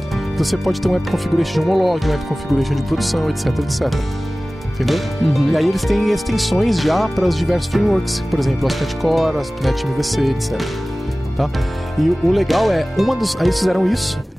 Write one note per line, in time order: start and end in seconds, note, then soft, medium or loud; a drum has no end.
0.00 0.11 G3 medium
0.00 0.14 A3 medium
0.00 0.12 C4 medium
0.00 0.14 C4 medium
0.00 0.13 D#4 medium
0.00 0.12 F4 medium
0.00 0.13 F4 medium
0.00 3.89 G4 medium
0.00 0.12 A4 medium
0.00 1.06 D5 loud
0.00 1.98 D6 medium
0.11 0.79 G1 loud
0.11 1.07 G2 medium
0.11 1.51 G2 medium
0.11 2.02 D3 medium
0.11 1.51 D3 medium
0.11 1.02 G3 medium
0.11 1.06 G3 medium
0.11 1.02 A#3 medium
0.11 1.07 A#3 medium
0.11 1.02 D4 medium
0.11 1.07 D4 medium
0.11 1.03 G4 medium
0.11 1.08 A#4 medium
0.11 3.89 D5 medium
0.11 3.89 A#5 medium
0.11 floor tom medium
0.83 2.46 G1 medium
0.83 floor tom medium
1.06 1.97 G3 medium
1.06 1.54 G3 medium
1.06 1.97 A#3 medium
1.06 1.54 A#3 soft
1.06 1.97 D4 medium
1.06 1.54 D4 medium
1.06 1.97 F4 medium
1.06 1.53 A#4 medium
1.06 1.51 C5 medium
1.06 cross-stick loud
1.54 2.01 G3 soft
1.54 2.01 A#3 soft
1.54 2.02 D4 soft
1.54 2.02 A#4 soft
1.54 2.46 A#4 medium
1.54 floor tom medium
2.01 2.97 G2 medium
2.01 3.92 D3 medium
2.01 2.92 G3 medium
2.01 2.97 G3 medium
2.01 2.92 A#3 medium
2.01 2.98 A#3 medium
2.01 2.93 D4 medium
2.01 2.98 D4 medium
2.01 2.93 G4 medium
2.01 2.99 A#4 medium
2.01 3.91 C6 medium
2.01 kick medium
2.01 snare medium
2.49 2.94 G1 medium
2.49 high tom medium
2.73 high tom medium
2.96 3.42 G1 medium
2.96 3.87 G3 medium
2.96 3.45 G3 medium
2.96 3.87 A#3 medium
2.96 3.45 A#3 medium
2.96 3.88 D4 medium
2.96 3.45 D4 medium
2.96 3.88 F4 medium
2.96 3.44 A#4 medium
2.96 mid tom medium
3.45 3.89 D2 medium
3.45 3.92 G3 soft
3.45 3.92 A#3 soft
3.45 3.92 D4 soft
3.45 3.93 A#4 soft
3.45 floor tom medium
3.69 floor tom medium
3.91 4.60 G1 loud
3.91 5.31 G2 medium
3.91 4.86 G2 medium
3.91 5.31 D3 medium
3.91 4.87 D3 medium
3.91 4.87 G3 medium
3.91 4.82 A#3 medium
3.91 11.51 A#3 medium
3.91 4.88 A#3 medium
3.91 4.83 D4 medium
3.91 4.88 D4 medium
3.91 4.83 G4 medium
3.91 4.83 A4 medium
3.91 4.88 A4 medium
3.91 7.70 G5 medium
3.91 14.24 A5 medium
3.91 11.50 D6 medium
3.91 kick loud
3.91 floor tom medium
3.91 crash medium
4.64 6.27 G1 medium
4.64 floor tom medium
4.87 5.35 G2 medium
4.87 5.35 D3 medium
4.87 5.35 G3 medium
4.87 5.78 A#3 medium
4.87 5.35 A#3 medium
4.87 5.78 D4 medium
4.87 5.35 D4 medium
4.87 5.78 G4 medium
4.87 5.79 A4 medium
4.87 5.34 A4 medium
4.87 5.35 D5 loud
4.87 snare loud
5.35 5.81 G3 soft
5.35 5.82 A#3 soft
5.35 5.82 D4 soft
5.35 5.83 A4 soft
5.35 5.83 C5 medium
5.35 floor tom medium
5.81 6.77 G3 medium
5.81 6.73 A#3 medium
5.81 6.78 A#3 medium
5.81 6.73 D4 medium
5.81 6.78 D4 medium
5.81 6.73 G4 medium
5.81 6.32 A#4 medium
5.81 kick medium
5.81 floor tom medium
6.31 7.22 A1 medium
6.31 6.80 A4 medium
6.55 floor tom medium
6.77 7.26 G2 medium
6.77 7.26 D3 medium
6.77 7.26 G3 medium
6.77 7.68 A#3 medium
6.77 7.26 A#3 medium
6.77 7.68 D4 medium
6.77 7.25 D4 medium
6.77 7.68 G4 medium
6.77 7.46 G4 medium
6.77 7.24 A4 medium
6.77 7.69 A#4 medium
6.77 snare medium
7.25 7.70 F1 medium
7.25 7.74 G3 soft
7.25 7.73 A#3 soft
7.25 7.73 D4 soft
7.25 7.73 A4 soft
7.73 8.41 A#1 loud
7.73 8.68 A#2 medium
7.73 9.12 A#2 medium
7.73 8.68 D3 medium
7.73 9.12 F3 medium
7.73 8.69 F3 medium
7.73 8.64 A#3 medium
7.73 8.68 A#3 medium
7.73 8.64 D4 medium
7.73 8.69 D4 medium
7.73 8.64 F4 medium
7.73 8.64 A4 medium
7.73 8.70 A4 medium
7.73 14.24 F5 medium
7.73 floor tom loud
8.45 10.08 A#1 medium
8.45 floor tom medium
8.67 9.16 A#2 medium
8.67 9.17 D3 medium
8.67 9.17 F3 medium
8.67 9.58 A#3 medium
8.67 9.16 A#3 medium
8.67 9.59 D4 medium
8.67 9.16 D4 medium
8.67 9.59 F4 medium
8.67 9.59 A4 medium
8.67 9.15 A4 medium
8.67 9.17 D5 medium
8.67 snare loud
9.16 9.63 F3 soft
9.16 9.64 A#3 soft
9.16 9.64 D4 soft
9.16 9.64 A4 medium
9.16 9.61 C5 loud
9.16 floor tom medium
9.62 10.60 F3 medium
9.62 10.53 A#3 medium
9.62 10.59 A#3 medium
9.62 10.54 D4 medium
9.62 10.59 D4 medium
9.62 10.54 F4 medium
9.62 10.55 G4 medium
9.62 kick medium
9.62 floor tom medium
9.67 10.10 A#4 loud
10.11 11.03 A1 medium
10.11 10.50 A4 medium
10.36 floor tom medium
10.54 10.60 A4 medium
10.58 11.07 D3 medium
10.58 11.07 F3 medium
10.58 11.49 A#3 medium
10.58 11.07 A#3 medium
10.58 11.49 D4 medium
10.58 11.06 D4 medium
10.58 11.50 F4 medium
10.58 11.28 G4 medium
10.58 11.50 A4 medium
10.58 11.06 A4 medium
10.58 snare medium
11.07 11.51 C2 medium
11.07 11.54 F3 soft
11.07 11.55 A#3 soft
11.07 11.55 D4 soft
11.07 11.54 A4 soft
11.54 12.22 F1 medium
11.54 12.93 C3 medium
11.54 12.49 F3 medium
11.54 12.45 C4 medium
11.54 12.49 C4 medium
11.54 12.45 D#4 medium
11.54 12.49 D#4 medium
11.54 12.45 F4 medium
11.54 12.45 A4 medium
11.54 12.51 A4 medium
11.54 14.24 C5 medium
11.54 kick loud
11.54 floor tom medium
12.26 13.89 F1 medium
12.26 floor tom medium
12.49 12.97 F3 medium
12.49 13.40 C4 medium
12.49 12.98 C4 medium
12.49 13.40 D#4 medium
12.49 12.97 D#4 medium
12.49 13.41 F4 medium
12.49 12.97 A4 medium
12.49 13.41 C5 medium
12.49 12.96 D5 loud
12.49 snare loud
12.98 13.44 C4 soft
12.98 13.45 D#4 soft
12.98 13.45 A4 soft
12.98 13.42 C5 medium
12.98 floor tom medium
13.44 14.24 F3 medium
13.44 14.24 C4 medium
13.44 14.24 D#4 medium
13.44 14.24 F4 medium
13.44 13.94 A#4 medium
13.44 14.24 C5 medium
13.44 kick medium
13.44 floor tom medium
13.93 14.24 G1 medium
13.93 14.24 A4 medium
14.17 floor tom medium